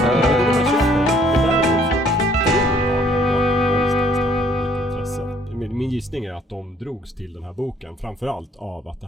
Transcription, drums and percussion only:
0, 0, Header, 1, 2, 480
1, 0, Start_track
1, 0, Key_signature, 1, "major"
1, 0, Tempo, 554170
1, 213, Time_signature, 4, 2, 24, 8
1, 7445, End_track
2, 0, Start_track
2, 0, Title_t, "Drums"
2, 194, Note_on_c, 9, 68, 66
2, 205, Note_on_c, 9, 37, 70
2, 212, Note_on_c, 9, 36, 87
2, 281, Note_off_c, 9, 68, 0
2, 291, Note_off_c, 9, 37, 0
2, 299, Note_off_c, 9, 36, 0
2, 458, Note_on_c, 9, 42, 51
2, 544, Note_off_c, 9, 42, 0
2, 571, Note_on_c, 9, 68, 67
2, 582, Note_on_c, 9, 37, 62
2, 657, Note_off_c, 9, 68, 0
2, 669, Note_off_c, 9, 37, 0
2, 697, Note_on_c, 9, 36, 72
2, 784, Note_off_c, 9, 36, 0
2, 922, Note_on_c, 9, 68, 72
2, 940, Note_on_c, 9, 37, 78
2, 940, Note_on_c, 9, 42, 49
2, 1008, Note_off_c, 9, 68, 0
2, 1027, Note_off_c, 9, 37, 0
2, 1027, Note_off_c, 9, 42, 0
2, 1178, Note_on_c, 9, 36, 94
2, 1265, Note_off_c, 9, 36, 0
2, 1407, Note_on_c, 9, 68, 64
2, 1414, Note_on_c, 9, 37, 66
2, 1414, Note_on_c, 9, 42, 47
2, 1494, Note_off_c, 9, 68, 0
2, 1501, Note_off_c, 9, 37, 0
2, 1501, Note_off_c, 9, 42, 0
2, 1657, Note_on_c, 9, 36, 64
2, 1743, Note_off_c, 9, 36, 0
2, 1780, Note_on_c, 9, 68, 70
2, 1785, Note_on_c, 9, 37, 62
2, 1867, Note_off_c, 9, 68, 0
2, 1871, Note_off_c, 9, 37, 0
2, 1900, Note_on_c, 9, 42, 40
2, 1987, Note_off_c, 9, 42, 0
2, 2030, Note_on_c, 9, 36, 71
2, 2116, Note_off_c, 9, 36, 0
2, 2136, Note_on_c, 9, 68, 99
2, 2142, Note_on_c, 9, 38, 79
2, 2142, Note_on_c, 9, 43, 70
2, 2142, Note_on_c, 9, 55, 64
2, 2222, Note_off_c, 9, 68, 0
2, 2228, Note_off_c, 9, 38, 0
2, 2228, Note_off_c, 9, 43, 0
2, 2228, Note_off_c, 9, 55, 0
2, 7445, End_track
0, 0, End_of_file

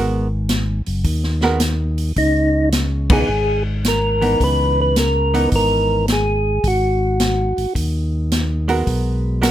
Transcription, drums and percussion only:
0, 0, Header, 1, 2, 480
1, 0, Start_track
1, 0, Key_signature, 5, "minor"
1, 0, Tempo, 559180
1, 1858, Time_signature, 4, 2, 24, 8
1, 8157, End_track
2, 0, Start_track
2, 0, Title_t, "Drums"
2, 420, Note_on_c, 9, 42, 54
2, 423, Note_on_c, 9, 38, 69
2, 506, Note_off_c, 9, 42, 0
2, 509, Note_off_c, 9, 38, 0
2, 740, Note_on_c, 9, 46, 35
2, 826, Note_off_c, 9, 46, 0
2, 895, Note_on_c, 9, 46, 49
2, 899, Note_on_c, 9, 36, 36
2, 981, Note_off_c, 9, 46, 0
2, 984, Note_off_c, 9, 36, 0
2, 1060, Note_on_c, 9, 38, 28
2, 1146, Note_off_c, 9, 38, 0
2, 1209, Note_on_c, 9, 38, 39
2, 1295, Note_off_c, 9, 38, 0
2, 1371, Note_on_c, 9, 42, 53
2, 1373, Note_on_c, 9, 38, 64
2, 1457, Note_off_c, 9, 42, 0
2, 1459, Note_off_c, 9, 38, 0
2, 1697, Note_on_c, 9, 46, 37
2, 1783, Note_off_c, 9, 46, 0
2, 1857, Note_on_c, 9, 46, 44
2, 1858, Note_on_c, 9, 36, 31
2, 1943, Note_off_c, 9, 46, 0
2, 1944, Note_off_c, 9, 36, 0
2, 2338, Note_on_c, 9, 42, 53
2, 2340, Note_on_c, 9, 38, 66
2, 2423, Note_off_c, 9, 42, 0
2, 2426, Note_off_c, 9, 38, 0
2, 2658, Note_on_c, 9, 51, 75
2, 2660, Note_on_c, 9, 36, 83
2, 2744, Note_off_c, 9, 51, 0
2, 2746, Note_off_c, 9, 36, 0
2, 3300, Note_on_c, 9, 42, 53
2, 3303, Note_on_c, 9, 38, 68
2, 3386, Note_off_c, 9, 42, 0
2, 3389, Note_off_c, 9, 38, 0
2, 3623, Note_on_c, 9, 46, 34
2, 3709, Note_off_c, 9, 46, 0
2, 3780, Note_on_c, 9, 36, 33
2, 3783, Note_on_c, 9, 46, 41
2, 3866, Note_off_c, 9, 36, 0
2, 3868, Note_off_c, 9, 46, 0
2, 4258, Note_on_c, 9, 42, 56
2, 4261, Note_on_c, 9, 38, 65
2, 4344, Note_off_c, 9, 42, 0
2, 4347, Note_off_c, 9, 38, 0
2, 4587, Note_on_c, 9, 46, 40
2, 4673, Note_off_c, 9, 46, 0
2, 4735, Note_on_c, 9, 46, 49
2, 4739, Note_on_c, 9, 36, 34
2, 4820, Note_off_c, 9, 46, 0
2, 4825, Note_off_c, 9, 36, 0
2, 5219, Note_on_c, 9, 42, 56
2, 5221, Note_on_c, 9, 38, 67
2, 5305, Note_off_c, 9, 42, 0
2, 5307, Note_off_c, 9, 38, 0
2, 5698, Note_on_c, 9, 36, 29
2, 5698, Note_on_c, 9, 46, 44
2, 5784, Note_off_c, 9, 36, 0
2, 5784, Note_off_c, 9, 46, 0
2, 6178, Note_on_c, 9, 42, 55
2, 6180, Note_on_c, 9, 38, 73
2, 6264, Note_off_c, 9, 42, 0
2, 6266, Note_off_c, 9, 38, 0
2, 6505, Note_on_c, 9, 46, 36
2, 6591, Note_off_c, 9, 46, 0
2, 6655, Note_on_c, 9, 36, 37
2, 6659, Note_on_c, 9, 46, 48
2, 6741, Note_off_c, 9, 36, 0
2, 6745, Note_off_c, 9, 46, 0
2, 7138, Note_on_c, 9, 42, 51
2, 7141, Note_on_c, 9, 38, 67
2, 7224, Note_off_c, 9, 42, 0
2, 7227, Note_off_c, 9, 38, 0
2, 7456, Note_on_c, 9, 46, 36
2, 7542, Note_off_c, 9, 46, 0
2, 7614, Note_on_c, 9, 36, 34
2, 7614, Note_on_c, 9, 46, 40
2, 7699, Note_off_c, 9, 46, 0
2, 7700, Note_off_c, 9, 36, 0
2, 8095, Note_on_c, 9, 42, 55
2, 8097, Note_on_c, 9, 38, 72
2, 8157, Note_off_c, 9, 38, 0
2, 8157, Note_off_c, 9, 42, 0
2, 8157, End_track
0, 0, End_of_file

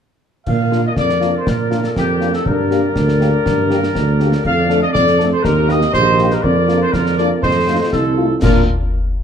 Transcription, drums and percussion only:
0, 0, Header, 1, 2, 480
1, 0, Start_track
1, 0, Key_signature, -2, "major"
1, 0, Tempo, 497100
1, 456, Time_signature, 2, 2, 24, 8
1, 8915, End_track
2, 0, Start_track
2, 0, Title_t, "Drums"
2, 452, Note_on_c, 9, 35, 68
2, 452, Note_on_c, 9, 49, 41
2, 548, Note_off_c, 9, 35, 0
2, 548, Note_off_c, 9, 49, 0
2, 698, Note_on_c, 9, 38, 47
2, 794, Note_off_c, 9, 38, 0
2, 931, Note_on_c, 9, 35, 64
2, 931, Note_on_c, 9, 38, 56
2, 1028, Note_off_c, 9, 35, 0
2, 1028, Note_off_c, 9, 38, 0
2, 1055, Note_on_c, 9, 38, 52
2, 1152, Note_off_c, 9, 38, 0
2, 1173, Note_on_c, 9, 38, 43
2, 1270, Note_off_c, 9, 38, 0
2, 1417, Note_on_c, 9, 35, 78
2, 1417, Note_on_c, 9, 38, 69
2, 1513, Note_off_c, 9, 35, 0
2, 1513, Note_off_c, 9, 38, 0
2, 1656, Note_on_c, 9, 38, 52
2, 1753, Note_off_c, 9, 38, 0
2, 1774, Note_on_c, 9, 38, 52
2, 1871, Note_off_c, 9, 38, 0
2, 1897, Note_on_c, 9, 35, 55
2, 1897, Note_on_c, 9, 38, 69
2, 1993, Note_off_c, 9, 35, 0
2, 1993, Note_off_c, 9, 38, 0
2, 2133, Note_on_c, 9, 38, 40
2, 2230, Note_off_c, 9, 38, 0
2, 2255, Note_on_c, 9, 38, 50
2, 2352, Note_off_c, 9, 38, 0
2, 2374, Note_on_c, 9, 35, 79
2, 2470, Note_off_c, 9, 35, 0
2, 2617, Note_on_c, 9, 38, 49
2, 2714, Note_off_c, 9, 38, 0
2, 2855, Note_on_c, 9, 35, 61
2, 2855, Note_on_c, 9, 38, 69
2, 2952, Note_off_c, 9, 35, 0
2, 2952, Note_off_c, 9, 38, 0
2, 2978, Note_on_c, 9, 38, 54
2, 3074, Note_off_c, 9, 38, 0
2, 3099, Note_on_c, 9, 38, 46
2, 3196, Note_off_c, 9, 38, 0
2, 3340, Note_on_c, 9, 35, 77
2, 3340, Note_on_c, 9, 38, 71
2, 3437, Note_off_c, 9, 35, 0
2, 3437, Note_off_c, 9, 38, 0
2, 3578, Note_on_c, 9, 38, 53
2, 3674, Note_off_c, 9, 38, 0
2, 3701, Note_on_c, 9, 38, 54
2, 3798, Note_off_c, 9, 38, 0
2, 3818, Note_on_c, 9, 35, 66
2, 3818, Note_on_c, 9, 38, 64
2, 3914, Note_off_c, 9, 35, 0
2, 3914, Note_off_c, 9, 38, 0
2, 4054, Note_on_c, 9, 38, 43
2, 4151, Note_off_c, 9, 38, 0
2, 4174, Note_on_c, 9, 38, 55
2, 4270, Note_off_c, 9, 38, 0
2, 4294, Note_on_c, 9, 35, 74
2, 4294, Note_on_c, 9, 49, 29
2, 4391, Note_off_c, 9, 35, 0
2, 4391, Note_off_c, 9, 49, 0
2, 4537, Note_on_c, 9, 38, 52
2, 4633, Note_off_c, 9, 38, 0
2, 4778, Note_on_c, 9, 35, 66
2, 4778, Note_on_c, 9, 38, 65
2, 4875, Note_off_c, 9, 35, 0
2, 4875, Note_off_c, 9, 38, 0
2, 4897, Note_on_c, 9, 38, 47
2, 4994, Note_off_c, 9, 38, 0
2, 5020, Note_on_c, 9, 38, 48
2, 5117, Note_off_c, 9, 38, 0
2, 5257, Note_on_c, 9, 35, 72
2, 5257, Note_on_c, 9, 38, 68
2, 5353, Note_off_c, 9, 35, 0
2, 5353, Note_off_c, 9, 38, 0
2, 5494, Note_on_c, 9, 38, 52
2, 5591, Note_off_c, 9, 38, 0
2, 5613, Note_on_c, 9, 38, 56
2, 5709, Note_off_c, 9, 38, 0
2, 5732, Note_on_c, 9, 35, 66
2, 5732, Note_on_c, 9, 38, 65
2, 5828, Note_off_c, 9, 35, 0
2, 5828, Note_off_c, 9, 38, 0
2, 5970, Note_on_c, 9, 38, 43
2, 6066, Note_off_c, 9, 38, 0
2, 6089, Note_on_c, 9, 38, 48
2, 6186, Note_off_c, 9, 38, 0
2, 6216, Note_on_c, 9, 35, 73
2, 6312, Note_off_c, 9, 35, 0
2, 6455, Note_on_c, 9, 38, 50
2, 6552, Note_off_c, 9, 38, 0
2, 6695, Note_on_c, 9, 35, 67
2, 6695, Note_on_c, 9, 38, 58
2, 6792, Note_off_c, 9, 35, 0
2, 6792, Note_off_c, 9, 38, 0
2, 6818, Note_on_c, 9, 38, 52
2, 6914, Note_off_c, 9, 38, 0
2, 6935, Note_on_c, 9, 38, 39
2, 7032, Note_off_c, 9, 38, 0
2, 7174, Note_on_c, 9, 35, 79
2, 7174, Note_on_c, 9, 38, 58
2, 7271, Note_off_c, 9, 35, 0
2, 7271, Note_off_c, 9, 38, 0
2, 7654, Note_on_c, 9, 35, 61
2, 7654, Note_on_c, 9, 38, 57
2, 7751, Note_off_c, 9, 35, 0
2, 7751, Note_off_c, 9, 38, 0
2, 8130, Note_on_c, 9, 35, 88
2, 8130, Note_on_c, 9, 38, 81
2, 8130, Note_on_c, 9, 49, 70
2, 8227, Note_off_c, 9, 35, 0
2, 8227, Note_off_c, 9, 38, 0
2, 8227, Note_off_c, 9, 49, 0
2, 8915, End_track
0, 0, End_of_file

